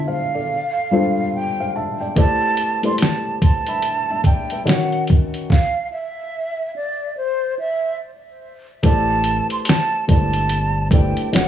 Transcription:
Already playing: felt piano D3 D4 E4 F4 C5 E5 A5
0.08 felt piano C5 F5, flute F5
0.35 felt piano A4 D5
0.91 felt piano G3 D4 F4 A4 C5
1.35 flute G5
1.60 felt piano C5 F5
1.76 felt piano E5 A5
2.00 felt piano D5 G5
2.15 felt piano A3 E4 G4 B4 C5 D5, flute A5, kick, closed hi-hat
2.57 closed hi-hat
2.83 felt piano A3 E4 G4 B4 C5 D5, flute C6, closed hi-hat
2.98 flute A5, closed hi-hat
3.02 snare
3.42 flute A5, kick, closed hi-hat
3.67 felt piano E5 B5, closed hi-hat
3.82 closed hi-hat
4.10 felt piano E5 A5
4.24 felt piano D5 G5, flute G5, kick, closed hi-hat
4.50 felt piano B4 E5, closed hi-hat
4.65 felt piano D#3 C#4 D#4 F#4 C#5, flute F#5, snare, closed hi-hat
4.92 closed hi-hat
5.07 kick, closed hi-hat
5.34 closed hi-hat
5.50 flute F5, kick, snare
5.92 flute E5
6.76 flute D5
7.17 flute C5
7.59 flute E5
8.83 sub bass A1, felt piano A3 E4 G4 B4 C5 D5, flute A5, kick, closed hi-hat
9.24 closed hi-hat
9.50 flute C6, closed hi-hat
9.65 flute A5, closed hi-hat
9.69 snare
10.07 sub bass G1, felt piano A3 E4 G4 B4 C5 D5, flute A5, kick, closed hi-hat
10.33 closed hi-hat
10.49 closed hi-hat
10.91 felt piano A3 E4 G4 B4 C5 D5, flute G5, kick, closed hi-hat
11.17 closed hi-hat
11.33 sub bass D#1, felt piano D#3 C#4 D#4 F#4 C#5, flute F#5, snare, closed hi-hat

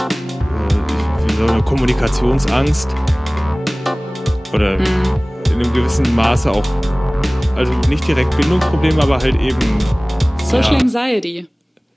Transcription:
Already playing: analog synth pad C3 F#3 F4
0.10 snare, closed hi-hat
0.29 closed hi-hat
0.41 analog synth bass D2, kick
0.70 analog synth bass D2, analog synth pad A4, kick, closed hi-hat
0.89 cross-stick, closed hi-hat
1.00 cross-stick
1.18 analog synth bass D2
1.29 snare
1.48 clav C4 F4 F#4 A4, closed hi-hat
1.60 kick
1.77 analog synth bass F#1, closed hi-hat
1.88 closed hi-hat
2.07 analog synth bass F#1, closed hi-hat
2.37 analog synth bass F#1
2.48 analog synth bass C2, snare, closed hi-hat
2.67 analog synth bass C2, kick, closed hi-hat
2.97 cross-stick
3.08 analog synth bass D2, kick, closed hi-hat
3.26 cross-stick, closed hi-hat
3.37 cross-stick
3.67 snare, closed hi-hat
3.86 clav C4 F4 F#4 D5, closed hi-hat
4.15 closed hi-hat
4.26 kick, closed hi-hat
4.45 closed hi-hat
4.56 kick
4.75 analog synth bass C2
4.85 snare, closed hi-hat
5.05 closed hi-hat
5.16 kick
5.45 analog synth bass D2, kick, closed hi-hat
5.64 closed hi-hat
5.75 cross-stick
5.94 analog synth bass D2
6.05 snare, closed hi-hat
6.24 clav C4 F4 F#4 A4, closed hi-hat
6.35 kick
6.53 analog synth bass F#1, closed hi-hat
6.64 closed hi-hat
6.83 analog synth bass F#1, closed hi-hat
7.13 analog synth bass F#1
7.24 analog synth bass C2, snare, closed hi-hat
7.42 analog synth bass C2, kick, closed hi-hat
7.72 cross-stick
7.83 analog synth bass D2, kick, closed hi-hat
8.02 cross-stick, closed hi-hat
8.13 cross-stick
8.19 cross-stick
8.23 cross-stick
8.31 analog synth bass D2, closed hi-hat
8.42 snare, closed hi-hat
8.61 clav C4 F4 F#4 D5, closed hi-hat
8.91 analog synth bass D2, closed hi-hat
9.01 kick, closed hi-hat
9.20 analog synth bass F#1, closed hi-hat
9.32 kick
9.50 analog synth bass D2, closed hi-hat
9.61 analog synth bass A1, snare, closed hi-hat
9.80 analog synth bass A1, closed hi-hat
9.82 closed hi-hat
9.85 closed hi-hat
9.87 closed hi-hat
9.89 kick, closed hi-hat
10.09 closed hi-hat
10.20 analog synth bass D2, analog synth pad F4, kick, closed hi-hat
10.39 cross-stick, closed hi-hat
10.50 cross-stick
10.69 analog synth bass D2

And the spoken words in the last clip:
äh, ich- wie soll man, Kommunikationsangst oder Mhm. in einem gewissen Maße auch, also nicht direkt Bindungsprobleme, aber halt eben Social ja. Anxiety.